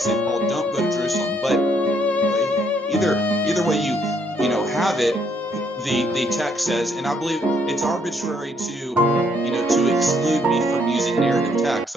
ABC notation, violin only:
X:1
M:4/4
L:1/8
Q:1/4=82
K:Bbm
V:1 name="Violin"
d2 e2 d4 | e2 f2 e2 c2 | c2 B4- B z | f e f e d e f d |]